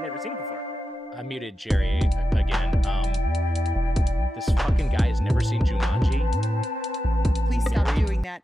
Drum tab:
HH |----------------|x--xx------x-xx-|x-xx--xx------o-|x--xx------x-xx-|
CP |----------------|--------x-------|------------x---|--------x-------|
SD |----------------|----------------|----------------|----------------|
BD |----------------|o--o--o---o-----|------o----o-o--|o--o--o---o-----|

HH |x-xx--xx------x-|
CP |------------x---|
SD |----------r-----|
BD |------o----o-o--|